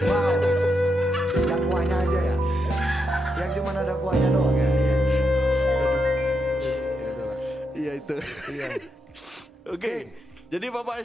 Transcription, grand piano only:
0, 0, Header, 1, 2, 480
1, 0, Start_track
1, 0, Key_signature, -3, "minor"
1, 0, Tempo, 1279318
1, 504, Tempo, 1348315
1, 984, Tempo, 1428571
1, 1464, Tempo, 1466993
1, 1465, Time_signature, 4, 2, 24, 8
1, 3676, End_track
2, 0, Start_track
2, 0, Title_t, "Grand piano"
2, 0, Program_c, 0, 0
2, 0, Control_c, 0, 64, 127
2, 0, Note_on_c, 0, 50, 45
2, 0, Note_on_c, 0, 53, 50
2, 0, Note_on_c, 0, 59, 47
2, 0, Note_on_c, 0, 62, 45
2, 0, Note_on_c, 0, 67, 54
2, 502, Note_off_c, 0, 59, 0
2, 502, Note_on_c, 0, 55, 39
2, 508, Note_on_c, 0, 59, 32
2, 513, Note_on_c, 0, 65, 41
2, 764, Note_on_c, 0, 86, 36
2, 875, Note_on_c, 0, 83, 40
2, 902, Note_off_c, 0, 86, 0
2, 987, Note_on_c, 0, 79, 38
2, 1037, Note_off_c, 0, 83, 0
2, 1113, Note_on_c, 0, 77, 40
2, 1217, Note_off_c, 0, 79, 0
2, 1243, Note_on_c, 0, 74, 40
2, 1320, Note_off_c, 0, 77, 0
2, 1354, Note_on_c, 0, 71, 44
2, 1381, Note_off_c, 0, 74, 0
2, 1463, Note_off_c, 0, 53, 0
2, 1463, Note_on_c, 0, 48, 52
2, 1464, Note_off_c, 0, 55, 0
2, 1464, Note_off_c, 0, 62, 0
2, 1465, Note_off_c, 0, 50, 0
2, 1465, Note_on_c, 0, 60, 45
2, 1466, Note_off_c, 0, 59, 0
2, 1466, Note_off_c, 0, 67, 0
2, 1468, Control_c, 0, 64, 0
2, 1468, Note_on_c, 0, 62, 48
2, 1469, Note_off_c, 0, 65, 0
2, 1470, Note_on_c, 0, 63, 47
2, 1471, Note_on_c, 0, 70, 54
2, 1519, Note_off_c, 0, 71, 0
2, 1527, Control_c, 0, 64, 127
2, 1949, Note_on_c, 0, 74, 35
2, 1972, Note_on_c, 0, 77, 33
2, 1999, Note_on_c, 0, 82, 32
2, 2030, Note_on_c, 0, 86, 29
2, 2062, Note_on_c, 0, 89, 27
2, 2096, Note_on_c, 0, 94, 27
2, 2135, Note_on_c, 0, 98, 26
2, 2656, Note_off_c, 0, 48, 0
2, 2657, Note_off_c, 0, 60, 0
2, 2661, Note_off_c, 0, 62, 0
2, 2663, Note_off_c, 0, 63, 0
2, 2664, Note_off_c, 0, 70, 0
2, 3129, Note_off_c, 0, 74, 0
2, 3152, Note_off_c, 0, 77, 0
2, 3179, Note_off_c, 0, 82, 0
2, 3210, Note_off_c, 0, 86, 0
2, 3241, Note_off_c, 0, 89, 0
2, 3275, Note_off_c, 0, 94, 0
2, 3315, Note_off_c, 0, 98, 0
2, 3676, End_track
0, 0, End_of_file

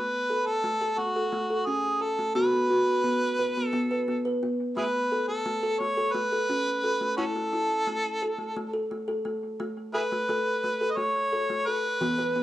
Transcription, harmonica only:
0, 0, Header, 1, 2, 480
1, 0, Start_track
1, 0, Key_signature, 3, "major"
1, 0, Tempo, 688863
1, 1643, Time_signature, 7, 3, 24, 8
1, 8659, End_track
2, 0, Start_track
2, 0, Title_t, "Harmonica"
2, 0, Program_c, 0, 22
2, 0, Note_on_c, 0, 71, 91
2, 323, Note_on_c, 0, 69, 86
2, 333, Note_off_c, 0, 71, 0
2, 687, Note_on_c, 0, 66, 72
2, 697, Note_off_c, 0, 69, 0
2, 1159, Note_on_c, 0, 68, 73
2, 1170, Note_off_c, 0, 66, 0
2, 1404, Note_on_c, 0, 69, 73
2, 1414, Note_off_c, 0, 68, 0
2, 1637, Note_off_c, 0, 69, 0
2, 1641, Note_on_c, 0, 71, 90
2, 2561, Note_off_c, 0, 71, 0
2, 2561, Note_on_c, 0, 69, 90
2, 3055, Note_off_c, 0, 69, 0
2, 3323, Note_on_c, 0, 64, 58
2, 3323, Note_on_c, 0, 68, 58
2, 3323, Note_on_c, 0, 71, 83
2, 3366, Note_off_c, 0, 68, 0
2, 3375, Note_off_c, 0, 64, 0
2, 3659, Note_off_c, 0, 71, 0
2, 3677, Note_on_c, 0, 69, 74
2, 4040, Note_on_c, 0, 73, 81
2, 4051, Note_off_c, 0, 69, 0
2, 4268, Note_on_c, 0, 71, 93
2, 4279, Note_off_c, 0, 73, 0
2, 4992, Note_off_c, 0, 71, 0
2, 4996, Note_on_c, 0, 61, 58
2, 4996, Note_on_c, 0, 66, 58
2, 4996, Note_on_c, 0, 69, 83
2, 5044, Note_off_c, 0, 61, 0
2, 5050, Note_off_c, 0, 66, 0
2, 6175, Note_off_c, 0, 69, 0
2, 6924, Note_on_c, 0, 64, 57
2, 6924, Note_on_c, 0, 68, 57
2, 6924, Note_on_c, 0, 71, 82
2, 6974, Note_off_c, 0, 68, 0
2, 6983, Note_off_c, 0, 64, 0
2, 7603, Note_on_c, 0, 75, 72
2, 7614, Note_off_c, 0, 71, 0
2, 7647, Note_on_c, 0, 73, 101
2, 7657, Note_off_c, 0, 75, 0
2, 8131, Note_on_c, 0, 71, 85
2, 8142, Note_off_c, 0, 73, 0
2, 8659, Note_off_c, 0, 71, 0
2, 8659, End_track
0, 0, End_of_file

